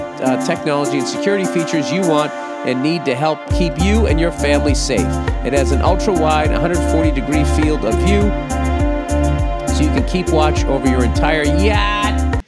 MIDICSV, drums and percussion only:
0, 0, Header, 1, 2, 480
1, 0, Start_track
1, 0, Key_signature, -1, "minor"
1, 0, Tempo, 588235
1, 939, Time_signature, 4, 2, 24, 8
1, 10121, End_track
2, 0, Start_track
2, 0, Title_t, "Drums"
2, 212, Note_on_c, 9, 82, 74
2, 293, Note_off_c, 9, 82, 0
2, 332, Note_on_c, 9, 82, 44
2, 413, Note_off_c, 9, 82, 0
2, 454, Note_on_c, 9, 82, 31
2, 461, Note_on_c, 9, 36, 109
2, 536, Note_off_c, 9, 82, 0
2, 543, Note_off_c, 9, 36, 0
2, 693, Note_on_c, 9, 82, 76
2, 775, Note_off_c, 9, 82, 0
2, 817, Note_on_c, 9, 82, 42
2, 899, Note_off_c, 9, 82, 0
2, 940, Note_on_c, 9, 36, 104
2, 940, Note_on_c, 9, 82, 33
2, 1021, Note_off_c, 9, 36, 0
2, 1021, Note_off_c, 9, 82, 0
2, 1176, Note_on_c, 9, 82, 75
2, 1258, Note_off_c, 9, 82, 0
2, 1298, Note_on_c, 9, 82, 44
2, 1379, Note_off_c, 9, 82, 0
2, 1417, Note_on_c, 9, 82, 32
2, 1420, Note_on_c, 9, 36, 99
2, 1499, Note_off_c, 9, 82, 0
2, 1501, Note_off_c, 9, 36, 0
2, 1657, Note_on_c, 9, 82, 73
2, 1739, Note_off_c, 9, 82, 0
2, 1781, Note_on_c, 9, 82, 46
2, 1862, Note_off_c, 9, 82, 0
2, 2859, Note_on_c, 9, 82, 30
2, 2861, Note_on_c, 9, 36, 100
2, 2940, Note_off_c, 9, 82, 0
2, 2943, Note_off_c, 9, 36, 0
2, 3095, Note_on_c, 9, 82, 70
2, 3177, Note_off_c, 9, 82, 0
2, 3220, Note_on_c, 9, 82, 42
2, 3302, Note_off_c, 9, 82, 0
2, 3339, Note_on_c, 9, 82, 31
2, 3343, Note_on_c, 9, 36, 98
2, 3421, Note_off_c, 9, 82, 0
2, 3425, Note_off_c, 9, 36, 0
2, 3580, Note_on_c, 9, 82, 66
2, 3662, Note_off_c, 9, 82, 0
2, 3701, Note_on_c, 9, 82, 45
2, 3783, Note_off_c, 9, 82, 0
2, 3820, Note_on_c, 9, 82, 30
2, 3824, Note_on_c, 9, 36, 106
2, 3902, Note_off_c, 9, 82, 0
2, 3906, Note_off_c, 9, 36, 0
2, 4062, Note_on_c, 9, 82, 73
2, 4143, Note_off_c, 9, 82, 0
2, 4186, Note_on_c, 9, 82, 39
2, 4267, Note_off_c, 9, 82, 0
2, 4305, Note_on_c, 9, 36, 112
2, 4306, Note_on_c, 9, 37, 80
2, 4306, Note_on_c, 9, 82, 33
2, 4387, Note_off_c, 9, 36, 0
2, 4388, Note_off_c, 9, 37, 0
2, 4388, Note_off_c, 9, 82, 0
2, 4543, Note_on_c, 9, 82, 74
2, 4625, Note_off_c, 9, 82, 0
2, 4665, Note_on_c, 9, 82, 41
2, 4746, Note_off_c, 9, 82, 0
2, 4787, Note_on_c, 9, 36, 114
2, 4789, Note_on_c, 9, 82, 33
2, 4869, Note_off_c, 9, 36, 0
2, 4870, Note_off_c, 9, 82, 0
2, 5023, Note_on_c, 9, 82, 72
2, 5105, Note_off_c, 9, 82, 0
2, 5144, Note_on_c, 9, 82, 47
2, 5225, Note_off_c, 9, 82, 0
2, 5263, Note_on_c, 9, 82, 32
2, 5267, Note_on_c, 9, 36, 100
2, 5344, Note_off_c, 9, 82, 0
2, 5348, Note_off_c, 9, 36, 0
2, 5502, Note_on_c, 9, 82, 70
2, 5583, Note_off_c, 9, 82, 0
2, 5618, Note_on_c, 9, 82, 45
2, 5700, Note_off_c, 9, 82, 0
2, 5743, Note_on_c, 9, 82, 32
2, 5745, Note_on_c, 9, 36, 107
2, 5825, Note_off_c, 9, 82, 0
2, 5827, Note_off_c, 9, 36, 0
2, 5978, Note_on_c, 9, 82, 77
2, 6059, Note_off_c, 9, 82, 0
2, 6101, Note_on_c, 9, 82, 40
2, 6182, Note_off_c, 9, 82, 0
2, 6222, Note_on_c, 9, 37, 75
2, 6222, Note_on_c, 9, 82, 34
2, 6225, Note_on_c, 9, 36, 114
2, 6304, Note_off_c, 9, 37, 0
2, 6304, Note_off_c, 9, 82, 0
2, 6307, Note_off_c, 9, 36, 0
2, 6459, Note_on_c, 9, 82, 73
2, 6540, Note_off_c, 9, 82, 0
2, 6582, Note_on_c, 9, 82, 43
2, 6664, Note_off_c, 9, 82, 0
2, 6699, Note_on_c, 9, 82, 35
2, 6704, Note_on_c, 9, 36, 106
2, 6781, Note_off_c, 9, 82, 0
2, 6786, Note_off_c, 9, 36, 0
2, 6938, Note_on_c, 9, 82, 77
2, 7019, Note_off_c, 9, 82, 0
2, 7056, Note_on_c, 9, 82, 44
2, 7137, Note_off_c, 9, 82, 0
2, 7177, Note_on_c, 9, 82, 33
2, 7184, Note_on_c, 9, 36, 102
2, 7258, Note_off_c, 9, 82, 0
2, 7265, Note_off_c, 9, 36, 0
2, 7419, Note_on_c, 9, 82, 67
2, 7501, Note_off_c, 9, 82, 0
2, 7539, Note_on_c, 9, 82, 48
2, 7621, Note_off_c, 9, 82, 0
2, 7662, Note_on_c, 9, 82, 32
2, 7664, Note_on_c, 9, 36, 108
2, 7744, Note_off_c, 9, 82, 0
2, 7746, Note_off_c, 9, 36, 0
2, 7897, Note_on_c, 9, 82, 80
2, 7979, Note_off_c, 9, 82, 0
2, 8017, Note_on_c, 9, 82, 40
2, 8098, Note_off_c, 9, 82, 0
2, 8139, Note_on_c, 9, 37, 78
2, 8139, Note_on_c, 9, 82, 34
2, 8145, Note_on_c, 9, 36, 111
2, 8221, Note_off_c, 9, 37, 0
2, 8221, Note_off_c, 9, 82, 0
2, 8227, Note_off_c, 9, 36, 0
2, 8382, Note_on_c, 9, 82, 77
2, 8463, Note_off_c, 9, 82, 0
2, 8502, Note_on_c, 9, 82, 42
2, 8584, Note_off_c, 9, 82, 0
2, 8622, Note_on_c, 9, 82, 34
2, 8626, Note_on_c, 9, 36, 104
2, 8704, Note_off_c, 9, 82, 0
2, 8707, Note_off_c, 9, 36, 0
2, 8861, Note_on_c, 9, 82, 71
2, 8943, Note_off_c, 9, 82, 0
2, 8980, Note_on_c, 9, 82, 45
2, 9061, Note_off_c, 9, 82, 0
2, 9099, Note_on_c, 9, 82, 33
2, 9106, Note_on_c, 9, 36, 101
2, 9180, Note_off_c, 9, 82, 0
2, 9188, Note_off_c, 9, 36, 0
2, 9339, Note_on_c, 9, 82, 69
2, 9421, Note_off_c, 9, 82, 0
2, 9457, Note_on_c, 9, 82, 45
2, 9538, Note_off_c, 9, 82, 0
2, 9576, Note_on_c, 9, 82, 31
2, 9586, Note_on_c, 9, 36, 108
2, 9658, Note_off_c, 9, 82, 0
2, 9668, Note_off_c, 9, 36, 0
2, 9817, Note_on_c, 9, 82, 75
2, 9898, Note_off_c, 9, 82, 0
2, 9942, Note_on_c, 9, 82, 43
2, 10024, Note_off_c, 9, 82, 0
2, 10063, Note_on_c, 9, 37, 78
2, 10063, Note_on_c, 9, 82, 34
2, 10065, Note_on_c, 9, 36, 111
2, 10121, Note_off_c, 9, 36, 0
2, 10121, Note_off_c, 9, 37, 0
2, 10121, Note_off_c, 9, 82, 0
2, 10121, End_track
0, 0, End_of_file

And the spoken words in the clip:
uh, technology and security features you want and need to help keep you and your family safe. It has an ultra wide 140 degree field of view so you can keep watch over your entire yard.